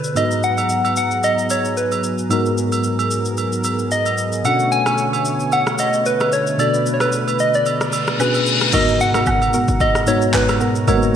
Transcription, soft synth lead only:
0.00 0.19 B4 medium
0.17 0.45 D#5 loud
0.44 0.97 F#5 loud
0.97 1.26 F#5 medium
1.24 1.52 D#5 medium
1.51 1.77 C#5 medium
1.77 2.16 B4 medium
3.92 4.47 D#5 loud
4.45 4.73 F#5 loud
4.72 5.54 G#5 loud
5.53 5.81 F#5 loud
5.80 6.08 D#5 medium
6.06 6.35 B4 medium
6.33 6.61 C#5 medium
6.60 6.95 D5 loud
6.94 7.03 C#5 medium
7.01 7.42 B4 medium
7.40 7.57 D#5 medium
7.55 8.20 D5 medium
8.21 8.70 B4 medium
8.74 9.02 D#5 loud
9.01 9.83 F#5 loud
9.81 10.09 D#5 loud
10.08 10.36 C#5 medium
10.35 10.76 B4 medium

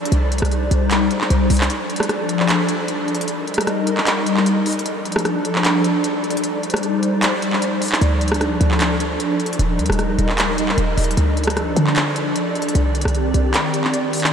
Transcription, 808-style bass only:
0.12 0.41 C2 loud
0.42 0.70 C2 loud
0.71 1.09 C2 loud
1.30 1.49 C2 loud
1.50 1.69 C2 loud
8.01 8.58 D2 loud
8.61 9.18 D2 loud
9.59 9.81 D#1 loud
9.79 9.89 D#2 loud
9.90 10.17 D#1 loud
10.19 10.75 D#1 loud
10.78 10.97 D#1 loud
10.98 11.16 D#1 loud
11.17 11.74 D2 loud
11.76 12.33 D3 loud
12.75 13.04 C2 loud
13.05 13.33 C2 loud
13.34 13.53 C2 loud

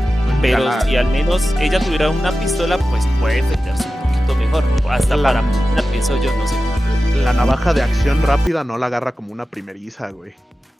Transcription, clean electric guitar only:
0.00 0.82 A3 medium
0.00 0.56 G4 medium
0.07 0.81 D4 medium
0.31 0.81 A5 medium
0.57 0.82 G4 medium
0.82 1.80 E3 medium
1.06 2.05 G3 medium
1.31 2.54 D4 medium
1.81 2.80 E3 medium
2.06 2.80 G3 medium
2.30 2.80 E5 medium
2.55 2.80 D4 medium
2.80 3.78 B3 medium
3.05 4.03 C#4 medium
3.29 4.53 D4 medium
3.79 4.78 B3 medium
4.04 4.79 C#4 medium
4.29 4.78 C#5 medium
4.54 4.78 D4 medium
4.78 5.76 G3 loud
5.03 6.01 B3 medium
5.28 6.27 E4 medium
5.77 6.76 G3 medium
6.03 6.77 B3 medium
6.27 6.77 B5 loud
6.52 6.77 E4 medium
6.76 7.75 A3 loud
7.01 7.99 D4 medium
7.26 8.47 G4 medium
7.76 8.47 A3 medium
8.00 8.47 D4 medium
8.25 8.47 G5 medium

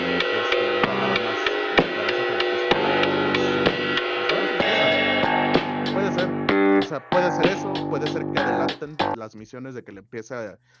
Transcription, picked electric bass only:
0.00 0.16 F2 medium
0.83 1.12 C2 medium
2.71 3.93 G1 medium
4.60 5.19 G1 medium
5.23 6.44 G1 medium
6.49 6.78 G2 loud
7.12 8.33 G1 medium
8.37 8.66 G1 medium
9.00 9.14 G1 medium

